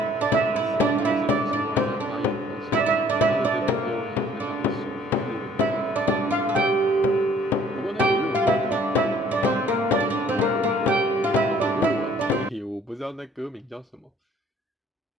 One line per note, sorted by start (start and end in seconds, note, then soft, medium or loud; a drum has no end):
0.00 2.26 G2 medium
0.00 2.25 D3 medium
0.00 0.21 E4 medium
0.00 0.19 E5 medium
0.21 0.31 D4 medium
0.21 0.34 D5 medium
0.32 0.55 E4 medium
0.32 0.73 E5 medium
0.32 frame drum medium
0.56 0.80 E4 medium
0.74 0.80 E5 medium
0.80 0.98 D4 medium
0.80 1.06 D5 medium
0.80 frame drum medium
0.98 1.05 F4 soft
1.04 1.29 E4 medium
1.04 1.30 E5 medium
1.04 frame drum soft
1.29 1.52 D4 medium
1.29 1.50 D5 medium
1.29 frame drum medium
1.51 1.76 D4 medium
1.51 1.62 D5 medium
1.77 2.00 C4 medium
1.77 2.22 C5 medium
1.77 frame drum medium
2.00 2.23 D4 medium
2.24 8.01 G2 medium
2.24 8.01 D3 medium
2.24 frame drum medium
2.72 2.85 E4 medium
2.72 2.81 E5 loud
2.72 frame drum medium
2.79 2.86 D5 medium
2.86 3.09 E4 medium
2.86 3.10 E5 medium
3.09 3.21 D4 medium
3.09 3.21 D5 medium
3.21 3.44 E4 medium
3.21 3.43 E5 medium
3.21 frame drum medium
3.45 3.69 D4 medium
3.45 3.62 D5 medium
3.62 3.69 C5 medium
3.68 4.42 A#3 medium
3.68 4.61 A#4 medium
3.68 frame drum medium
3.93 frame drum soft
4.17 frame drum medium
4.40 4.62 D4 medium
4.64 frame drum medium
5.12 frame drum medium
5.36 frame drum soft
5.59 5.95 E4 medium
5.59 5.97 E5 medium
5.59 frame drum medium
5.96 6.06 D4 medium
5.96 6.06 D5 medium
6.07 6.30 D4 medium
6.07 6.30 D5 medium
6.07 frame drum medium
6.31 6.47 F4 medium
6.31 6.54 F5 medium
6.49 6.55 A4 medium
6.55 7.48 G4 medium
6.55 7.47 G5 medium
6.55 frame drum medium
7.04 frame drum medium
7.28 frame drum soft
7.52 frame drum medium
8.00 12.49 G2 medium
8.00 12.49 D3 medium
8.00 8.35 G4 medium
8.00 8.36 G5 medium
8.00 frame drum medium
8.35 8.47 F4 medium
8.35 8.47 F5 medium
8.47 8.71 E4 medium
8.47 8.58 E5 medium
8.47 frame drum medium
8.71 8.95 D4 medium
8.71 8.96 D5 medium
8.71 frame drum soft
8.95 9.31 E4 medium
8.95 9.29 E5 medium
8.95 frame drum medium
9.31 9.42 D4 medium
9.31 9.43 D5 medium
9.43 9.68 C4 medium
9.43 9.69 C5 medium
9.43 frame drum medium
9.68 9.92 A#3 medium
9.68 9.92 A#4 medium
9.91 9.99 D4 medium
9.91 10.29 D5 medium
9.91 frame drum medium
10.00 10.09 D4 medium
10.10 10.28 D4 medium
10.15 frame drum soft
10.29 10.40 C4 medium
10.29 10.40 C5 medium
10.39 10.62 A#3 medium
10.39 10.52 A#4 medium
10.39 frame drum medium
10.63 10.88 A#3 medium
10.63 10.86 A#4 medium
10.86 11.24 G4 medium
10.86 11.25 G5 medium
10.86 frame drum medium
11.24 11.36 F4 medium
11.24 11.36 F5 medium
11.34 11.60 E4 medium
11.34 11.57 E5 medium
11.34 frame drum medium
11.58 11.84 D4 medium
11.58 11.82 D5 medium
11.58 frame drum soft
11.82 12.20 E4 medium
11.82 12.20 E5 medium
11.82 frame drum medium
12.19 12.31 D4 medium
12.19 12.30 D5 medium
12.30 12.49 C4 medium
12.30 12.49 C5 medium
12.30 frame drum medium